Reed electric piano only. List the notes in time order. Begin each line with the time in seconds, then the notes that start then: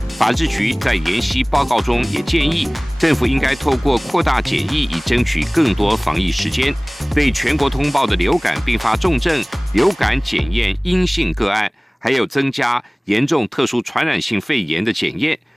Already playing: E3 G3
0.00 A3 C4 C5
0.46 E3 G3 A3 C4 G4
0.70 E3 G3 A3 C4 A4
1.54 E3 G3 A3 C4 G4
1.91 E3 G3 A3 C4 G4
2.16 D3 G3 A3 B3 F#4
2.40 D3 G3 A3 B3 F#4
2.64 D3 G3 A3 B3 F#4
3.24 D3 G3 A3 B3 F#4
3.37 D3 G3 A3 B3 F#4
3.85 E3 G3 A3 C4 C5